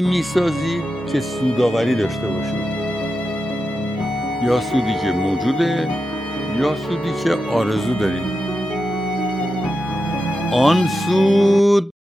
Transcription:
<<
  \new Staff \with { instrumentName = "Violin" } { \time 4/4 \key cis \minor \tempo 4 = 62 cis''4 dis''4 e''2 | fis''2 dis''4 cis''4 | dis''4 fis''4 gis''2 | }
  \new Staff \with { instrumentName = "Grand piano" } { \time 4/4 \key cis \minor cis,16 gis,16 cis'16 gis'16 cis'16 gis'16 cis'16 gis,16 cis,16 cis'16 gis,16 gis'16 cis'16 gis'16 cis'16 gis,16 | cis,16 cis16 dis'16 fis'16 a'16 fis'16 dis'16 cis16 cis,16 dis'16 cis16 fis'16 a'16 fis'16 dis'16 cis16 | bis,,16 bis,16 dis'16 fis'16 gis'16 fis'16 dis'16 bis,16 cis,16 gis,16 cis'16 e'16 gis,16 dis16 bis16 fis'16 | }
  \new Staff \with { instrumentName = "Cello" } { \clef bass \time 4/4 \key cis \minor e2 e2 | dis2 dis4 dis4 | fis4 fis4 e4 fis4 | }
>>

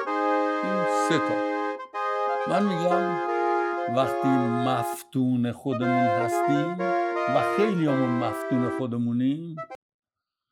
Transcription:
\new Staff \with { instrumentName = "Bandoneon" } { \time 4/4 \key aes \major \tempo 4 = 123 << { c''2.~ c''8 c''16 ees''16~ | \key f \minor ees''8 f''16 g''16 f''16 des''8 c''8. bes'4 c''8 | des''4 r2 r8 ees''16 c''16~ | c''8 bes'16 aes'16 bes'16 c''8 des''8. ees''4 des''8 |
c''4 r2 r8 e''16 g''16 | } \\ { <ees' aes'>2.~ <ees' aes'>8 r16 <aes' c''>16~ | <aes' c''>4.~ <aes' c''>16 <f' aes'>8. f'4. | <f' aes'>2 r4. r16 f'16~ | f'4.~ f'16 <f' bes'>8. bes'4. |
<e' g'>2 r4. r16 c''16 | } >> }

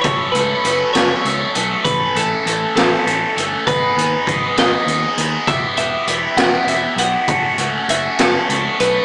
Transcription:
<<
  \new Staff \with { instrumentName = "Clean electric guitar" } { \time 6/8 \key fis \dorian \tempo 4. = 66 cis''8 b'4 cis''4 r8 | b'8 a'4 a'4. | b'4. dis''4 r8 | e''8 e''4 fis''8 e''8 fis''8~ |
fis''4 e''8 a'4 b'8 | }
  \new Staff \with { instrumentName = "Overdriven electric guitar" } { \time 6/8 \key fis \dorian <fis a cis' a'>8 <fis a cis' a'>8 <fis a cis' a'>8 <fis a cis' a'>8 <fis a cis' a'>8 <fis a cis' a'>8 | <e a cis'>8 <e a cis' a'>8 <e a cis' a'>8 <e a cis' a'>8 <e a cis' a'>8 <e a cis' a'>8 | <b dis' gis'>8 <b dis' gis'>8 <b dis' gis'>8 <b dis' gis'>8 <b dis' gis'>8 <b dis' gis'>8 | <b e' g'>8 <b e' g'>8 <b e' g'>8 <b e' g'>8 <b e' g'>8 <b e' g'>8 |
<a cis' fis'>8 <a cis' fis'>8 <a cis' fis'>8 <a cis' fis'>8 <a cis' fis'>8 <a cis' fis'>8 | }
  \new Staff \with { instrumentName = "Fingered electric bass" } { \clef bass \time 6/8 \key fis \dorian fis,,8 cis,8 fis,,8 fis,,8 cis,8 b,,8 | a,,8 a,,8 a,,8 a,,8 a,,8 g,,8 | gis,,8 dis,8 gis,,8 gis,,8 dis,8 dis,8 | e,,8 e,,8 e,,8 e,,8 e,,8 b,,8 |
fis,,8 cis,8 fis,,8 fis,,8 cis,8 b,,8 | }
  \new DrumStaff \with { instrumentName = "Drums" } \drummode { \time 6/8 <hh bd>8 hh8 hh8 <hh sn>8 hh8 hh8 | <hh bd>8 hh8 hh8 <hh sn>8 hh8 hh8 | <hh bd>8 hh8 <hh bd>8 <hh sn>8 hh8 hh8 | <hh bd>8 hh8 hh8 <hh sn>8 hh8 hh8 |
<hh bd>8 hh8 hh8 <hh sn>8 hh8 hh8 | }
>>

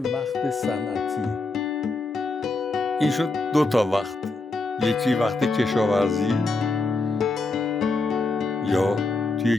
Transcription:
\new Staff \with { instrumentName = "Nylon-string guitar" } { \time 4/4 \key d \major \tempo 4 = 101 << { b'8 fis'8 d'8 fis'4 d'4 fis'8 | b'8 fis'8 d'8 fis'4 d'4 fis'8 | b'8 d'8 cis''8 fis'8 d'8 e'16 fis'16 d'4 | a'16 b'16 d'8 cis''8 fis'8 d'8 fis'8 d'4 | } \\ { d4 a4 a,4 a4 | d4 a4 a,4 a4 | d4 a4. a,4. | d4 a4. a,4. | } >> }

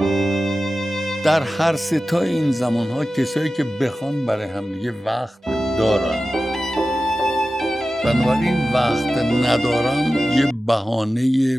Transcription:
<<
  \new Staff \with { instrumentName = "Violin" } { \time 12/8 \key g \mixolydian \tempo 4. = 46 c''4. b'1 r8 | e''8. f''16 g''16 b''16 a''4 g''16 e''16 f''16 a''16 g''8. e''16 f''8 g''8 f''8 | }
  \new Staff \with { instrumentName = "Grand piano" } { \time 12/8 \key g \mixolydian <g, d' g' d''>1. | c,8 <g' c''>8 <e' g' c''>8 <e' g' c''>8 <g' c''>8 <e' g' c''>8 d,8 <f' b'>8 <d' f' b'>8 <d' f' b'>8 <f' b'>8 <d' f' b'>8 | }
>>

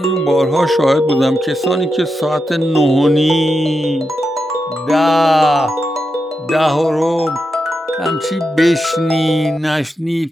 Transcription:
\new Staff \with { instrumentName = "Music box" } { \time 3/4 \key b \minor \tempo 4 = 113 << { cis'''4 ais''4 g''4 | fis''2 fis''4 | a''4. b''16 a''16 b''16 cis'''8 d'''16 | b''4 cis'''16 a''16 b''16 cis'''16 b''4 |
d'''4. e'''8 e'''16 fis'''8 g'''16 | e'''4 fis'''8 e'''8 g''4 | } \\ { fis'16 cis''16 ais'16 cis''16 b'16 ais'16 cis''16 ais'16 g'16 b'16 b'16 b'16 | fis'16 cis''16 b'16 cis''16 b'16 b'16 cis''16 b'16 fis'16 cis''16 ais'16 cis''16 | \tuplet 3/2 { b'8 b'8 d''8 b'8 d''8 b'8 d''8 b'8 d''8 } | \tuplet 3/2 { d'8 b'8 d''8 b'8 fis''8 b'8 d''8 b'8 d''8 } |
\tuplet 3/2 { e'8 b''8 e''8 b''8 g''8 b''8 e''8 b''8 b'8 } | \tuplet 3/2 { g'8 b'8 e''8 b'8 e''8 b'8 e''8 b'8 e''8 } | } >> }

